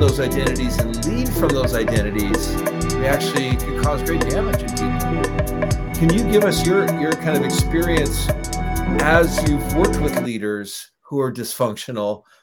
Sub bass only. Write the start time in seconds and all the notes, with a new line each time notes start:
0.08 E1
0.93 D1
1.26 D1
2.19 E1
2.81 D1
3.59 E1
3.84 E1
4.68 D1
5.00 D1
5.94 E1
6.56 D1
7.58 F#1
8.44 E1
8.76 E1
9.69 F#1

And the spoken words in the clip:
those identities and lead from those identities we actually can cause great damage in people. Can you give us your your kind of experience as you've worked with leaders who are dysfunctional